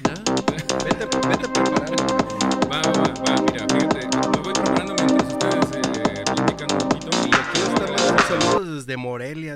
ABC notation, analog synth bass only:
X:1
M:4/4
L:1/16
Q:1/4=140
K:Cm
V:1 name="Analog synth bass" clef=bass
z2 C,, z3 C,, z3 C,, C,, z2 C,, z | z2 C,, z3 C,, z3 C,, C,, z2 C,, z | z2 C,, z3 C,, z3 C,, C,, z2 C,, z | z2 C,, z3 C,, z3 C,, C,, z2 G,,, z |
z2 B,,, z3 B,,, z3 B,,, B,,, z2 B,,, z |]